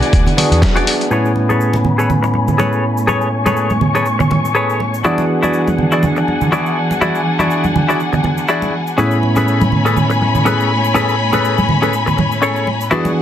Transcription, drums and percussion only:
0.03 closed hi-hat
0.13 kick, closed hi-hat
0.27 closed hi-hat, low conga
0.37 open hi-hat, muted conga, high conga, low conga
0.52 closed hi-hat
0.62 kick, snare, closed hi-hat
0.76 closed hi-hat, muted conga
0.87 open hi-hat
1.01 closed hi-hat
1.11 high conga, cabasa
1.25 cabasa
1.36 muted conga
1.50 high conga, cabasa
1.61 cabasa
1.73 muted conga, high conga, cabasa
1.85 low conga
1.99 cabasa
2.10 low conga, cabasa
2.23 muted conga, cabasa
2.34 high conga
2.48 low conga, cabasa
2.59 muted conga, cabasa
2.73 cabasa
2.97 cabasa
3.08 muted conga, high conga, cabasa
3.21 cabasa
3.46 muted conga, high conga, cabasa
3.57 cabasa
3.70 high conga, cabasa
3.81 low conga
3.95 muted conga, cabasa
4.06 cabasa
4.20 low conga, cabasa
4.31 muted conga, high conga, low conga
4.45 cabasa
4.55 cabasa
4.70 cabasa
4.80 muted conga
4.94 cabasa
5.04 high conga, cabasa
5.18 muted conga, cabasa
5.43 high conga, cabasa
5.53 cabasa
5.67 muted conga, high conga, cabasa
5.78 low conga
5.92 cabasa
6.03 muted conga, low conga, cabasa
6.16 cabasa
6.28 high conga
6.41 low conga, cabasa
6.52 muted conga, cabasa
6.66 cabasa
6.91 muted conga, cabasa
7.01 high conga, cabasa
7.15 cabasa
7.39 muted conga, high conga, cabasa
7.51 cabasa
7.64 high conga, cabasa
7.76 muted conga, low conga
7.90 cabasa
8.00 cabasa
8.13 low conga, cabasa
8.24 muted conga, high conga, low conga
8.38 cabasa
8.48 cabasa
8.62 muted conga, cabasa
8.87 cabasa
8.98 high conga, cabasa
9.11 cabasa
9.23 muted conga
9.36 high conga, cabasa
9.48 cabasa
9.61 muted conga, high conga, cabasa
9.72 low conga
9.86 cabasa
9.96 low conga, cabasa
10.10 muted conga, cabasa
10.22 high conga
10.35 low conga, cabasa
10.46 muted conga, cabasa
10.60 cabasa
10.84 cabasa
10.95 muted conga, high conga, cabasa
11.09 cabasa
11.33 muted conga, high conga, cabasa
11.45 cabasa
11.58 high conga, cabasa
11.69 low conga
11.83 muted conga, cabasa
11.93 cabasa
12.07 low conga, cabasa
12.18 muted conga, high conga, low conga
12.32 cabasa
12.42 cabasa
12.56 cabasa
12.67 muted conga
12.81 cabasa
12.91 high conga, cabasa
13.05 muted conga, cabasa

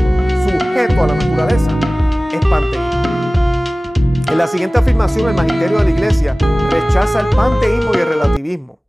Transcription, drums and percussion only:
0.19 cross-stick
0.29 closed hi-hat
0.48 closed hi-hat
0.60 cross-stick, closed hi-hat
0.79 closed hi-hat
0.90 kick, closed hi-hat
1.09 closed hi-hat
1.20 closed hi-hat
1.39 closed hi-hat
1.50 kick, closed hi-hat
1.69 closed hi-hat
1.82 cross-stick, closed hi-hat
2.00 kick
2.12 closed hi-hat
2.30 closed hi-hat
2.42 kick, closed hi-hat
2.63 cross-stick
2.73 closed hi-hat
2.92 closed hi-hat
3.04 cross-stick, closed hi-hat
3.23 closed hi-hat
3.34 kick, closed hi-hat
3.54 closed hi-hat
3.66 closed hi-hat
3.84 closed hi-hat
3.95 kick, closed hi-hat
4.15 closed hi-hat
4.27 cross-stick, closed hi-hat
4.57 closed hi-hat
4.76 kick, closed hi-hat
4.88 kick, closed hi-hat
5.08 cross-stick
5.19 closed hi-hat
5.37 closed hi-hat
5.49 cross-stick, closed hi-hat
5.68 closed hi-hat
5.79 kick, closed hi-hat
5.98 closed hi-hat
6.10 kick, closed hi-hat
6.28 closed hi-hat
6.40 kick, closed hi-hat
6.59 closed hi-hat
6.71 cross-stick, closed hi-hat
6.89 kick, closed hi-hat
7.02 closed hi-hat
7.20 closed hi-hat
7.32 kick, closed hi-hat
7.52 cross-stick
7.63 closed hi-hat
7.82 closed hi-hat
7.93 cross-stick, closed hi-hat
8.12 closed hi-hat
8.24 kick, closed hi-hat

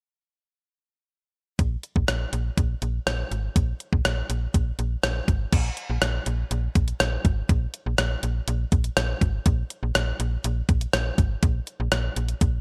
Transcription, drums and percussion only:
1.59 kick, closed hi-hat
1.83 closed hi-hat
1.96 kick
2.08 cross-stick, closed hi-hat
2.33 closed hi-hat
2.57 kick, closed hi-hat
2.82 closed hi-hat
3.07 cross-stick, closed hi-hat
3.32 closed hi-hat
3.56 kick, closed hi-hat
3.80 closed hi-hat
3.93 kick
4.05 cross-stick, closed hi-hat
4.30 closed hi-hat
4.54 kick, closed hi-hat
4.79 closed hi-hat
5.03 cross-stick, closed hi-hat
5.28 kick, closed hi-hat
5.52 kick, closed hi-hat, crash
5.77 closed hi-hat
6.02 cross-stick, closed hi-hat
6.26 closed hi-hat
6.51 closed hi-hat
6.75 kick, closed hi-hat
6.88 closed hi-hat
7.00 cross-stick, closed hi-hat
7.25 kick, closed hi-hat
7.49 kick, closed hi-hat
7.74 closed hi-hat
7.98 cross-stick, closed hi-hat
8.23 closed hi-hat
8.48 closed hi-hat
8.72 kick, closed hi-hat
8.84 closed hi-hat
8.97 cross-stick, closed hi-hat
9.21 kick, closed hi-hat
9.46 kick, closed hi-hat
9.70 closed hi-hat
9.95 cross-stick, closed hi-hat
10.20 closed hi-hat
10.44 closed hi-hat
10.69 kick, closed hi-hat
10.81 closed hi-hat
10.93 cross-stick, closed hi-hat
11.18 kick, closed hi-hat
11.43 kick, closed hi-hat
11.67 closed hi-hat
11.92 cross-stick, closed hi-hat
12.16 closed hi-hat
12.28 closed hi-hat
12.41 kick, closed hi-hat

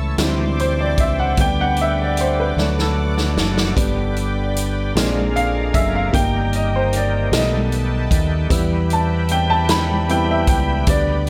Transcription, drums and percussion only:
0.18 snare, closed hi-hat
0.59 closed hi-hat
0.98 kick, closed hi-hat
1.37 kick, closed hi-hat
1.76 closed hi-hat
2.17 closed hi-hat
2.58 snare
2.79 snare
3.18 snare
3.37 snare
3.57 snare
3.77 kick, closed hi-hat
4.16 closed hi-hat
4.56 closed hi-hat
4.96 snare, closed hi-hat
5.36 closed hi-hat
5.74 kick, closed hi-hat
6.14 kick, closed hi-hat
6.53 closed hi-hat
6.93 closed hi-hat
7.33 snare, closed hi-hat
7.72 closed hi-hat
8.11 kick, closed hi-hat
8.50 kick, closed hi-hat
8.90 closed hi-hat
9.29 closed hi-hat
9.69 snare, closed hi-hat
10.09 closed hi-hat
10.47 kick, closed hi-hat
10.87 kick, closed hi-hat

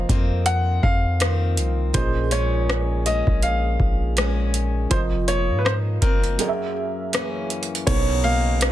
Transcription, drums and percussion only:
0.09 kick, closed hi-hat
0.46 closed hi-hat
0.83 kick
1.20 cross-stick, closed hi-hat
1.57 closed hi-hat
1.94 kick, closed hi-hat
2.31 closed hi-hat
2.70 cross-stick
3.06 closed hi-hat
3.27 kick
3.42 closed hi-hat
3.80 kick
4.17 cross-stick, closed hi-hat
4.54 closed hi-hat
4.91 kick, closed hi-hat
5.28 closed hi-hat
5.66 cross-stick
6.02 kick, closed hi-hat
6.24 closed hi-hat
6.39 closed hi-hat
7.13 cross-stick, closed hi-hat
7.50 closed hi-hat
7.63 closed hi-hat
7.75 closed hi-hat
7.87 kick, closed hi-hat, crash
8.61 cross-stick, closed hi-hat

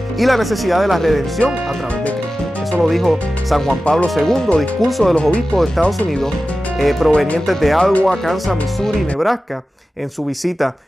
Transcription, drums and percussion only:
0.09 high bongo, high conga, high timbale, long guiro
0.25 high bongo, high conga
0.42 low bongo, high conga, high timbale, short guiro
0.58 high timbale, short guiro
0.75 high conga, low timbale, long guiro
0.91 low bongo, high conga, low timbale
1.08 low bongo, high conga, low timbale, short guiro
1.24 low bongo, high conga, low timbale, short guiro
1.41 high bongo, long guiro, maracas
1.57 high bongo, high conga, high timbale, maracas
1.73 high bongo, high conga, low timbale, short guiro, maracas
1.89 high bongo, high timbale, short guiro, maracas
2.06 high bongo, high conga, high timbale, long guiro, maracas
2.23 high conga, high timbale, maracas
2.39 high bongo, low bongo, high conga, low timbale, short guiro, maracas
2.55 high bongo, short guiro, maracas
2.71 high bongo, high conga, high timbale, long guiro, maracas
2.88 high bongo, high conga, high timbale, maracas
3.04 high bongo, high conga, low timbale, short guiro, maracas
3.21 high bongo, high timbale, short guiro, maracas
3.37 high bongo, high conga, high timbale, long guiro, maracas
3.54 high conga, maracas
3.70 high bongo, low bongo, high conga, high timbale, low timbale, short guiro, maracas
3.86 high bongo, high conga, short guiro, maracas
4.03 high bongo, high conga, long guiro, maracas
4.19 high bongo, high conga, high timbale, maracas
4.35 high bongo, high conga, low timbale, short guiro, maracas
4.52 high bongo, high conga, high timbale, short guiro, maracas
4.68 high bongo, high conga, high timbale, long guiro, maracas
4.84 high conga, high timbale, maracas
5.00 high bongo, low bongo, high conga, low timbale, short guiro, maracas
5.17 high bongo, short guiro, maracas
5.33 high bongo, high conga, high timbale, long guiro, maracas
5.49 high bongo, high conga, high timbale, maracas
5.66 high bongo, high conga, low timbale, short guiro, maracas
5.82 high bongo, high timbale, short guiro, maracas
5.99 high bongo, high conga, high timbale, long guiro, maracas
6.15 high conga, maracas
6.31 high bongo, low bongo, high conga, high timbale, low timbale, short guiro, maracas
6.47 high bongo, high conga, short guiro, maracas
6.64 high bongo, high conga, long guiro, maracas
6.80 high bongo, high conga, high timbale, maracas
6.97 high bongo, high conga, low timbale, short guiro, maracas
7.13 high bongo, high conga, high timbale, short guiro, maracas
7.29 high bongo, high conga, high timbale, long guiro, maracas
7.46 high conga, high timbale, maracas
7.62 high bongo, low bongo, high conga, low timbale, short guiro, maracas
7.79 high bongo, high conga, short guiro, maracas
7.95 high bongo, high conga, high timbale, long guiro, maracas
8.11 high bongo, high conga, high timbale, maracas
8.28 high bongo, high conga, low timbale, short guiro, maracas
8.44 high bongo, high timbale, short guiro, maracas
8.60 high bongo, high conga, high timbale, long guiro, maracas
8.77 high conga, maracas
8.93 high bongo, low bongo, high conga, high timbale, low timbale, short guiro, maracas
9.09 high bongo, high conga, short guiro, maracas

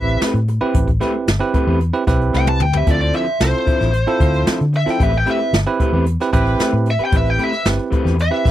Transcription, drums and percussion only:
0.08 closed hi-hat
0.21 snare, closed hi-hat
0.34 closed hi-hat
0.48 closed hi-hat
0.74 kick, closed hi-hat
0.87 kick, closed hi-hat
1.01 snare, closed hi-hat
1.28 snare, closed hi-hat
1.54 kick, closed hi-hat
1.81 closed hi-hat
1.94 closed hi-hat
2.07 kick, snare, closed hi-hat
2.21 closed hi-hat
2.34 snare
2.47 high tom
2.60 mid tom
2.73 floor tom
2.87 kick, closed hi-hat
3.01 closed hi-hat
3.13 closed hi-hat
3.40 snare, closed hi-hat
3.54 closed hi-hat
3.67 kick, closed hi-hat
3.80 snare, closed hi-hat
3.94 closed hi-hat
4.20 kick, closed hi-hat
4.34 closed hi-hat
4.47 snare, closed hi-hat
4.61 closed hi-hat
4.73 closed hi-hat
4.88 snare
5.00 kick, closed hi-hat
5.13 closed hi-hat
5.26 closed hi-hat
5.53 snare, closed hi-hat
5.80 kick, closed hi-hat
6.06 closed hi-hat
6.20 snare, closed hi-hat
6.33 kick, closed hi-hat
6.47 closed hi-hat
6.59 snare, closed hi-hat
6.86 closed hi-hat
6.99 closed hi-hat
7.12 kick, closed hi-hat
7.26 closed hi-hat
7.39 closed hi-hat
7.52 snare
7.65 snare, closed hi-hat
7.79 closed hi-hat
7.92 kick, closed hi-hat
8.06 snare, closed hi-hat
8.19 closed hi-hat
8.45 kick, snare, closed hi-hat

